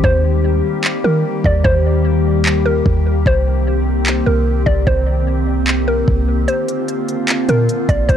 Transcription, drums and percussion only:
0.04 kick
0.84 clap
1.44 kick
1.65 kick
2.46 clap
2.86 kick
3.26 kick
4.06 clap
4.67 kick
4.87 kick
5.68 clap
6.08 kick
6.48 closed hi-hat
6.68 closed hi-hat
6.88 closed hi-hat
7.08 closed hi-hat
7.29 clap, closed hi-hat
7.49 closed hi-hat
7.69 closed hi-hat
7.89 kick, closed hi-hat
8.09 kick, closed hi-hat

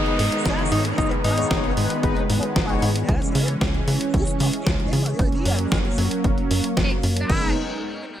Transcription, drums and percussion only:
0.06 closed hi-hat
0.19 open hi-hat
0.32 closed hi-hat
0.45 kick, snare, closed hi-hat
0.59 closed hi-hat
0.72 open hi-hat
0.85 closed hi-hat
0.98 kick, closed hi-hat
1.11 closed hi-hat
1.24 open hi-hat
1.38 closed hi-hat
1.51 kick, snare, closed hi-hat
1.64 closed hi-hat
1.77 open hi-hat
1.90 closed hi-hat
2.03 kick, closed hi-hat
2.17 closed hi-hat
2.30 open hi-hat
2.43 closed hi-hat
2.56 kick, snare, closed hi-hat
2.69 closed hi-hat
2.82 open hi-hat
2.96 closed hi-hat
3.09 kick, closed hi-hat
3.22 closed hi-hat
3.35 open hi-hat
3.48 closed hi-hat
3.61 kick, snare, closed hi-hat
3.74 closed hi-hat
3.88 open hi-hat
4.01 closed hi-hat
4.14 kick, closed hi-hat
4.27 closed hi-hat
4.40 open hi-hat
4.53 closed hi-hat
4.66 kick, snare, closed hi-hat
4.80 closed hi-hat
4.93 open hi-hat
5.06 closed hi-hat
5.19 kick, closed hi-hat
5.32 closed hi-hat
5.46 open hi-hat
5.59 closed hi-hat
5.72 kick, snare, closed hi-hat
5.85 closed hi-hat
5.98 open hi-hat
6.11 closed hi-hat
6.24 kick, closed hi-hat
6.38 closed hi-hat
6.51 open hi-hat
6.64 closed hi-hat
6.77 kick, snare, closed hi-hat
6.90 closed hi-hat
7.03 open hi-hat
7.17 closed hi-hat
7.30 kick, crash

